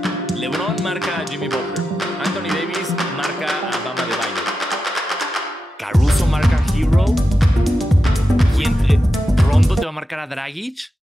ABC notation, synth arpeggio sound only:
X:1
M:4/4
L:1/16
Q:"Swing 16ths" 1/4=122
K:Gm
V:1 name="Synth arpeggio sound" clef=bass
G, z G, z2 F, G, z2 G, z G, z2 F, G, | z2 G, z G, z2 F, G, z2 G, z G, z2 | F, G, z2 G, z G, z2 F, D z4 z | z G, z2 B, z G, z A, z G, z2 B, z G, |
z A, z G, z2 B, z G, z A, z G, z2 B, |]